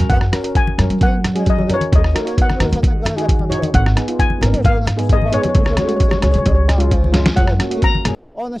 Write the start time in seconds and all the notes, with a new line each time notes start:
0.10 F#2 F#5, kick, closed hi-hat
0.21 cross-stick
0.33 C#4 F#4 A#4, cross-stick, closed hi-hat
0.44 C#4 F#4 A#4, closed hi-hat
0.55 G#5, kick, closed hi-hat
0.67 high conga
0.78 F#2 C#4 F#4 A#4, cross-stick, closed hi-hat, low conga
0.90 F#3, closed hi-hat
1.01 F#5, kick, closed hi-hat, high conga
1.24 cross-stick, closed hi-hat, low conga
1.35 C#4 F#4 G#4, closed hi-hat
1.46 D#5, kick, closed hi-hat
1.58 high conga
1.69 C#4 F#4 A#4, closed hi-hat, low conga
1.74 C#5
1.81 closed hi-hat, high conga
1.92 D#2 D#5, kick, closed hi-hat
2.04 cross-stick
2.14 D#4 F#4 A#4, cross-stick, closed hi-hat
2.25 D#4 F#4 C#5, closed hi-hat
2.38 kick, closed hi-hat
2.42 F#5
2.50 cross-stick, high conga
2.59 D#2 D#4 F#4 A#4, cross-stick, closed hi-hat, low conga
2.72 D#3, closed hi-hat
2.83 kick, closed hi-hat, high conga
3.05 cross-stick, closed hi-hat, low conga
3.16 D#4 F#4 G#4, closed hi-hat
3.29 kick, closed hi-hat
3.39 high conga
3.49 D#4 F#4 C#5, closed hi-hat, low conga
3.62 closed hi-hat, high conga
3.74 G#1 F#5, kick, closed hi-hat
3.86 cross-stick
3.96 B3 D#4 G#4, cross-stick, closed hi-hat
4.08 B3 D#4 F4, closed hi-hat
4.19 G#5, kick, closed hi-hat
4.30 high conga
4.41 G#1 B3 D#4 A#4, cross-stick, closed hi-hat, low conga
4.53 G#2, closed hi-hat
4.64 F5, kick, closed hi-hat, high conga
4.87 cross-stick, closed hi-hat, low conga
4.97 B3 D#4 G#4, closed hi-hat
5.09 D#5, kick, closed hi-hat
5.21 high conga
5.32 B3 D#4 G#4 C#5, closed hi-hat, low conga
5.42 C#5, closed hi-hat, high conga
5.49 C#5
5.55 C#2 C#5, kick, closed hi-hat
5.65 C#5, cross-stick
5.73 C#5
5.77 G#3 C#4 F#4, cross-stick, closed hi-hat, high conga
5.81 C#5
5.88 G#3 C#4 F#4 C#5, closed hi-hat
5.96 C#5, kick, closed hi-hat
6.03 C#5
6.11 C#5, cross-stick, high conga
6.18 G#3 C#4 G#4 C#5
6.22 C#2 C#5, cross-stick, closed hi-hat, low conga
6.32 C#3 C#5, closed hi-hat
6.38 C#5
6.46 C#2 C#5, kick, closed hi-hat
6.55 C#5
6.69 cross-stick, closed hi-hat, low conga
6.78 G#3 C#4 F4, closed hi-hat
6.91 kick, closed hi-hat
7.04 high conga
7.12 G#3 C#4 F4, snare, closed hi-hat, low conga
7.26 snare, closed hi-hat, high conga
7.36 F#2 F#5, kick, closed hi-hat
7.48 cross-stick
7.59 A#3 C#4 F#4, cross-stick, closed hi-hat
7.70 A#3 C#4 F#4, closed hi-hat
7.82 A#5, kick, closed hi-hat
7.95 high conga
8.05 F#2 A#3 C#4 G#4, cross-stick, closed hi-hat, low conga